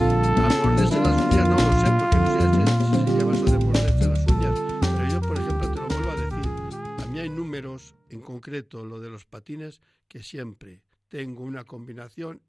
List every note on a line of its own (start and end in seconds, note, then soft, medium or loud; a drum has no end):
0.00 0.32 A#1 medium
0.00 0.50 D3 medium
0.00 0.50 G3 medium
0.00 0.50 C4 medium
0.00 0.51 F4 medium
0.00 0.87 F4 medium
0.00 0.51 A4 medium
0.00 0.87 A4 loud
0.10 ride medium
0.23 hi-hat pedal medium
0.37 0.48 A#1 medium
0.37 ride medium
0.37 high conga medium
0.37 low conga medium
0.50 snare loud
0.50 ride medium
0.64 0.87 A#1 medium
0.64 ride medium
0.64 high conga medium
0.76 0.86 D3 medium
0.76 0.86 G3 medium
0.76 0.86 C4 medium
0.76 0.86 F4 medium
0.76 0.86 C5 medium
0.76 hi-hat pedal medium
0.76 high conga medium
0.76 low conga medium
0.89 1.63 D3 medium
0.89 1.63 G3 medium
0.89 1.63 C4 medium
0.89 3.71 D4 medium
0.89 1.63 F4 medium
0.89 3.70 F4 medium
0.89 1.63 A#4 medium
0.89 snare soft
0.89 ride medium
1.04 1.16 D2 medium
1.04 ride medium
1.18 snare soft
1.18 ride medium
1.18 high conga medium
1.31 1.55 F2 medium
1.31 kick medium
1.31 hi-hat pedal medium
1.31 high conga medium
1.45 ride medium
1.58 1.82 A#1 medium
1.58 snare loud
1.58 ride medium
1.72 kick medium
1.72 ride medium
1.85 1.97 A#2 loud
1.85 hi-hat pedal medium
1.85 low conga medium
1.99 ride medium
2.11 2.24 F2 medium
2.11 2.66 D3 medium
2.11 2.66 G3 medium
2.11 2.67 C4 medium
2.11 2.67 F4 medium
2.11 2.67 A4 medium
2.11 kick loud
2.11 ride medium
2.26 muted fretless electric bass stroke soft
2.26 ride medium
2.40 2.66 F2 medium
2.40 hi-hat pedal medium
2.53 ride medium
2.53 high conga medium
2.53 low conga medium
2.66 3.37 A#2 loud
2.66 snare loud
2.66 ride medium
2.80 ride medium
2.80 high conga medium
2.92 3.02 D3 medium
2.92 3.02 G3 medium
2.92 3.02 C4 medium
2.92 3.02 F4 medium
2.92 3.02 C5 medium
2.92 hi-hat pedal medium
2.92 high conga medium
2.92 low conga medium
3.06 3.79 D3 medium
3.06 3.79 G3 medium
3.06 3.79 C4 medium
3.06 3.80 F4 medium
3.06 3.80 G4 medium
3.06 snare soft
3.06 ride medium
3.20 ride medium
3.33 snare soft
3.33 ride medium
3.33 high conga medium
3.47 4.01 A1 medium
3.47 3.72 G5 medium
3.47 kick medium
3.47 hi-hat pedal medium
3.47 high conga medium
3.61 ride medium
3.73 4.24 D5 medium
3.73 snare loud
3.73 ride medium
3.88 kick medium
3.88 ride medium
4.01 4.24 D2 medium
4.01 hi-hat pedal medium
4.01 low conga medium
4.15 ride medium
4.28 4.52 A#1 medium
4.28 5.01 D3 medium
4.28 5.01 G3 medium
4.28 5.01 C4 medium
4.28 5.01 F4 medium
4.28 4.83 A4 medium
4.28 5.02 A4 medium
4.28 kick loud
4.28 ride medium
4.42 ride medium
4.55 hi-hat pedal medium
4.69 muted fretless electric bass stroke soft
4.69 ride medium
4.82 5.41 F2 medium
4.82 5.21 G4 medium
4.82 snare loud
4.82 ride medium
4.96 ride soft
5.09 hi-hat pedal medium
5.22 5.37 A#4 medium
5.22 ride medium
5.36 5.54 D3 medium
5.36 5.54 G3 medium
5.36 5.54 C4 medium
5.36 5.55 F4 medium
5.36 5.75 G4 medium
5.36 5.55 G4 medium
5.36 ride medium
5.49 5.73 D2 medium
5.49 ride medium
5.62 6.18 D3 medium
5.62 6.18 G3 soft
5.62 6.18 C4 soft
5.62 6.18 F4 soft
5.62 6.18 A4 medium
5.62 kick medium
5.62 hi-hat pedal medium
5.76 5.89 A4 medium
5.76 ride medium
5.90 6.02 D2 medium
5.90 6.28 A#4 medium
5.90 snare medium
5.90 ride medium
6.03 kick medium
6.03 ride medium
6.17 6.29 D2 medium
6.17 hi-hat pedal medium
6.30 6.44 A#1 medium
6.30 6.46 G4 medium
6.30 ride medium
6.43 6.68 F1 medium
6.43 7.17 A#2 medium
6.43 7.17 D#3 medium
6.43 7.17 G#3 medium
6.43 7.17 C#4 medium
6.43 7.18 F4 medium
6.43 6.71 G#4 medium
6.43 kick medium
6.43 ride medium
6.57 ride medium
6.71 7.22 G#4 medium
6.71 hi-hat pedal medium
6.85 muted fretless electric bass stroke soft
6.85 ride soft
6.98 7.45 B1 medium
6.98 snare medium
6.98 ride medium
7.12 ride medium
7.25 7.42 B4 medium
7.25 hi-hat pedal medium
7.39 8.21 A#4 medium
7.39 ride medium
7.52 7.64 A#1 medium
7.52 7.71 B2 medium
7.52 7.71 F3 soft
7.52 7.71 G#3 soft
7.52 7.71 A#3 soft
7.52 7.71 D4 medium
7.52 high tom soft
7.66 7.90 D2 medium
7.66 high tom soft
7.79 8.34 B2 soft
7.79 8.34 F3 soft
7.79 8.34 G#3 soft
7.79 8.35 A#3 soft
7.79 8.35 D4 medium
7.79 hi-hat pedal medium
7.94 mid tom medium
8.07 8.19 D2 medium
8.07 mid tom medium
8.33 8.46 D2 medium
8.33 floor tom medium
8.33 hi-hat pedal medium
8.48 8.59 A#1 medium
8.48 snare medium